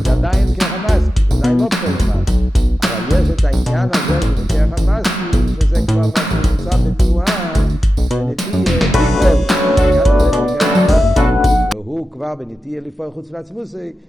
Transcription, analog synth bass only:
0, 0, Header, 1, 2, 480
1, 0, Start_track
1, 0, Key_signature, 2, "minor"
1, 0, Tempo, 555556
1, 45, Time_signature, 4, 2, 24, 8
1, 10130, End_track
2, 0, Start_track
2, 0, Title_t, "Analog synth bass"
2, 0, Program_c, 0, 38
2, 45, Note_on_c, 0, 35, 116
2, 226, Note_off_c, 0, 35, 0
2, 284, Note_on_c, 0, 35, 97
2, 466, Note_off_c, 0, 35, 0
2, 765, Note_on_c, 0, 38, 88
2, 946, Note_off_c, 0, 38, 0
2, 1131, Note_on_c, 0, 35, 94
2, 1216, Note_off_c, 0, 35, 0
2, 1242, Note_on_c, 0, 47, 111
2, 1424, Note_off_c, 0, 47, 0
2, 1610, Note_on_c, 0, 42, 81
2, 1696, Note_off_c, 0, 42, 0
2, 1724, Note_on_c, 0, 28, 89
2, 1821, Note_off_c, 0, 28, 0
2, 1849, Note_on_c, 0, 30, 79
2, 1935, Note_off_c, 0, 30, 0
2, 1965, Note_on_c, 0, 35, 101
2, 2146, Note_off_c, 0, 35, 0
2, 2204, Note_on_c, 0, 35, 90
2, 2386, Note_off_c, 0, 35, 0
2, 2683, Note_on_c, 0, 38, 91
2, 2865, Note_off_c, 0, 38, 0
2, 3050, Note_on_c, 0, 35, 97
2, 3136, Note_off_c, 0, 35, 0
2, 3165, Note_on_c, 0, 47, 95
2, 3346, Note_off_c, 0, 47, 0
2, 3533, Note_on_c, 0, 38, 86
2, 3618, Note_off_c, 0, 38, 0
2, 3644, Note_on_c, 0, 33, 95
2, 3740, Note_off_c, 0, 33, 0
2, 3773, Note_on_c, 0, 28, 78
2, 3858, Note_off_c, 0, 28, 0
2, 3885, Note_on_c, 0, 33, 109
2, 4066, Note_off_c, 0, 33, 0
2, 4123, Note_on_c, 0, 33, 93
2, 4305, Note_off_c, 0, 33, 0
2, 4604, Note_on_c, 0, 35, 84
2, 4786, Note_off_c, 0, 35, 0
2, 4972, Note_on_c, 0, 33, 88
2, 5057, Note_off_c, 0, 33, 0
2, 5083, Note_on_c, 0, 45, 104
2, 5265, Note_off_c, 0, 45, 0
2, 5452, Note_on_c, 0, 33, 90
2, 5537, Note_off_c, 0, 33, 0
2, 5564, Note_on_c, 0, 35, 94
2, 5660, Note_off_c, 0, 35, 0
2, 5691, Note_on_c, 0, 30, 73
2, 5777, Note_off_c, 0, 30, 0
2, 5804, Note_on_c, 0, 35, 102
2, 5985, Note_off_c, 0, 35, 0
2, 6043, Note_on_c, 0, 35, 94
2, 6225, Note_off_c, 0, 35, 0
2, 6524, Note_on_c, 0, 38, 89
2, 6705, Note_off_c, 0, 38, 0
2, 6892, Note_on_c, 0, 35, 87
2, 6977, Note_off_c, 0, 35, 0
2, 7004, Note_on_c, 0, 47, 109
2, 7185, Note_off_c, 0, 47, 0
2, 7372, Note_on_c, 0, 42, 88
2, 7457, Note_off_c, 0, 42, 0
2, 7484, Note_on_c, 0, 28, 86
2, 7580, Note_off_c, 0, 28, 0
2, 7612, Note_on_c, 0, 30, 78
2, 7697, Note_off_c, 0, 30, 0
2, 7724, Note_on_c, 0, 35, 114
2, 7906, Note_off_c, 0, 35, 0
2, 7964, Note_on_c, 0, 35, 97
2, 8146, Note_off_c, 0, 35, 0
2, 8444, Note_on_c, 0, 38, 101
2, 8625, Note_off_c, 0, 38, 0
2, 8811, Note_on_c, 0, 35, 97
2, 8896, Note_off_c, 0, 35, 0
2, 8923, Note_on_c, 0, 47, 120
2, 9105, Note_off_c, 0, 47, 0
2, 9291, Note_on_c, 0, 42, 91
2, 9377, Note_off_c, 0, 42, 0
2, 9405, Note_on_c, 0, 28, 98
2, 9501, Note_off_c, 0, 28, 0
2, 9531, Note_on_c, 0, 30, 85
2, 9616, Note_off_c, 0, 30, 0
2, 9646, Note_on_c, 0, 35, 119
2, 9827, Note_off_c, 0, 35, 0
2, 9885, Note_on_c, 0, 35, 99
2, 10066, Note_off_c, 0, 35, 0
2, 10130, End_track
0, 0, End_of_file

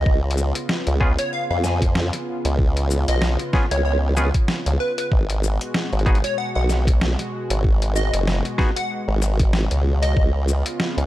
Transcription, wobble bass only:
0, 0, Header, 1, 2, 480
1, 0, Start_track
1, 0, Tempo, 631579
1, 48, Time_signature, 4, 2, 24, 8
1, 8406, End_track
2, 0, Start_track
2, 0, Title_t, "Wobble bass"
2, 0, Program_c, 0, 39
2, 47, Note_on_c, 0, 37, 99
2, 401, Note_off_c, 0, 37, 0
2, 662, Note_on_c, 0, 37, 97
2, 881, Note_off_c, 0, 37, 0
2, 1144, Note_on_c, 0, 41, 102
2, 1602, Note_off_c, 0, 41, 0
2, 1862, Note_on_c, 0, 37, 102
2, 2321, Note_off_c, 0, 37, 0
2, 2342, Note_on_c, 0, 35, 100
2, 2561, Note_off_c, 0, 35, 0
2, 2823, Note_on_c, 0, 37, 101
2, 3281, Note_off_c, 0, 37, 0
2, 3544, Note_on_c, 0, 37, 99
2, 3632, Note_off_c, 0, 37, 0
2, 3889, Note_on_c, 0, 32, 94
2, 4242, Note_off_c, 0, 32, 0
2, 4504, Note_on_c, 0, 32, 93
2, 4722, Note_off_c, 0, 32, 0
2, 4985, Note_on_c, 0, 35, 102
2, 5443, Note_off_c, 0, 35, 0
2, 5702, Note_on_c, 0, 32, 103
2, 6161, Note_off_c, 0, 32, 0
2, 6181, Note_on_c, 0, 30, 99
2, 6400, Note_off_c, 0, 30, 0
2, 6901, Note_on_c, 0, 32, 101
2, 7360, Note_off_c, 0, 32, 0
2, 7382, Note_on_c, 0, 37, 102
2, 7711, Note_off_c, 0, 37, 0
2, 7727, Note_on_c, 0, 37, 94
2, 8081, Note_off_c, 0, 37, 0
2, 8340, Note_on_c, 0, 37, 97
2, 8406, Note_off_c, 0, 37, 0
2, 8406, End_track
0, 0, End_of_file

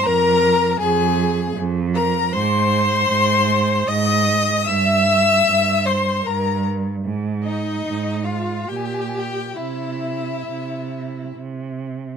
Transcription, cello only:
0, 0, Header, 1, 2, 480
1, 0, Start_track
1, 0, Tempo, 760456
1, 31, Time_signature, 3, 2, 24, 8
1, 1951, Tempo, 791557
1, 4831, Tempo, 842697
1, 5311, Tempo, 886263
1, 7195, End_track
2, 0, Start_track
2, 0, Title_t, "Cello"
2, 0, Program_c, 0, 42
2, 30, Note_on_c, 0, 41, 105
2, 448, Note_off_c, 0, 41, 0
2, 509, Note_on_c, 0, 41, 113
2, 927, Note_off_c, 0, 41, 0
2, 986, Note_on_c, 0, 41, 110
2, 1412, Note_off_c, 0, 41, 0
2, 1471, Note_on_c, 0, 44, 108
2, 1896, Note_off_c, 0, 44, 0
2, 1953, Note_on_c, 0, 44, 104
2, 2368, Note_off_c, 0, 44, 0
2, 2423, Note_on_c, 0, 44, 102
2, 2848, Note_off_c, 0, 44, 0
2, 2902, Note_on_c, 0, 43, 94
2, 3328, Note_off_c, 0, 43, 0
2, 3385, Note_on_c, 0, 43, 87
2, 3810, Note_off_c, 0, 43, 0
2, 3870, Note_on_c, 0, 43, 96
2, 4292, Note_off_c, 0, 43, 0
2, 4350, Note_on_c, 0, 44, 86
2, 4774, Note_off_c, 0, 44, 0
2, 4840, Note_on_c, 0, 44, 85
2, 5258, Note_off_c, 0, 44, 0
2, 5315, Note_on_c, 0, 46, 73
2, 5734, Note_off_c, 0, 46, 0
2, 5797, Note_on_c, 0, 48, 64
2, 6222, Note_off_c, 0, 48, 0
2, 6279, Note_on_c, 0, 48, 62
2, 6697, Note_off_c, 0, 48, 0
2, 6760, Note_on_c, 0, 48, 64
2, 7179, Note_off_c, 0, 48, 0
2, 7195, End_track
0, 0, End_of_file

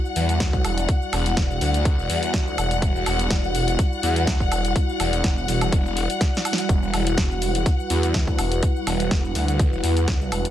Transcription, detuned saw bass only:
0, 0, Header, 1, 2, 480
1, 0, Start_track
1, 0, Key_signature, 1, "minor"
1, 0, Tempo, 483871
1, 878, Time_signature, 4, 2, 24, 8
1, 10420, End_track
2, 0, Start_track
2, 0, Title_t, "Detuned saw bass"
2, 0, Program_c, 0, 39
2, 159, Note_on_c, 0, 40, 102
2, 621, Note_off_c, 0, 40, 0
2, 639, Note_on_c, 0, 28, 96
2, 861, Note_off_c, 0, 28, 0
2, 1119, Note_on_c, 0, 28, 104
2, 1341, Note_off_c, 0, 28, 0
2, 1359, Note_on_c, 0, 28, 97
2, 1581, Note_off_c, 0, 28, 0
2, 1600, Note_on_c, 0, 38, 94
2, 1948, Note_off_c, 0, 38, 0
2, 1969, Note_on_c, 0, 28, 102
2, 2061, Note_off_c, 0, 28, 0
2, 2078, Note_on_c, 0, 40, 102
2, 2541, Note_off_c, 0, 40, 0
2, 2558, Note_on_c, 0, 28, 102
2, 2780, Note_off_c, 0, 28, 0
2, 2798, Note_on_c, 0, 28, 100
2, 2907, Note_off_c, 0, 28, 0
2, 2927, Note_on_c, 0, 28, 99
2, 3020, Note_off_c, 0, 28, 0
2, 3038, Note_on_c, 0, 28, 105
2, 3261, Note_off_c, 0, 28, 0
2, 3278, Note_on_c, 0, 28, 95
2, 3740, Note_off_c, 0, 28, 0
2, 3999, Note_on_c, 0, 40, 99
2, 4461, Note_off_c, 0, 40, 0
2, 4478, Note_on_c, 0, 28, 103
2, 4701, Note_off_c, 0, 28, 0
2, 4959, Note_on_c, 0, 28, 103
2, 5181, Note_off_c, 0, 28, 0
2, 5198, Note_on_c, 0, 28, 95
2, 5420, Note_off_c, 0, 28, 0
2, 5439, Note_on_c, 0, 28, 98
2, 5661, Note_off_c, 0, 28, 0
2, 5678, Note_on_c, 0, 28, 101
2, 6027, Note_off_c, 0, 28, 0
2, 6638, Note_on_c, 0, 28, 100
2, 6747, Note_off_c, 0, 28, 0
2, 6767, Note_on_c, 0, 28, 102
2, 6860, Note_off_c, 0, 28, 0
2, 6877, Note_on_c, 0, 28, 101
2, 7100, Note_off_c, 0, 28, 0
2, 7118, Note_on_c, 0, 28, 97
2, 7581, Note_off_c, 0, 28, 0
2, 7838, Note_on_c, 0, 40, 98
2, 8300, Note_off_c, 0, 40, 0
2, 8317, Note_on_c, 0, 28, 98
2, 8540, Note_off_c, 0, 28, 0
2, 8798, Note_on_c, 0, 28, 104
2, 9020, Note_off_c, 0, 28, 0
2, 9037, Note_on_c, 0, 28, 97
2, 9260, Note_off_c, 0, 28, 0
2, 9278, Note_on_c, 0, 38, 99
2, 9627, Note_off_c, 0, 38, 0
2, 9647, Note_on_c, 0, 28, 99
2, 9740, Note_off_c, 0, 28, 0
2, 9756, Note_on_c, 0, 40, 92
2, 10219, Note_off_c, 0, 40, 0
2, 10236, Note_on_c, 0, 28, 95
2, 10420, Note_off_c, 0, 28, 0
2, 10420, End_track
0, 0, End_of_file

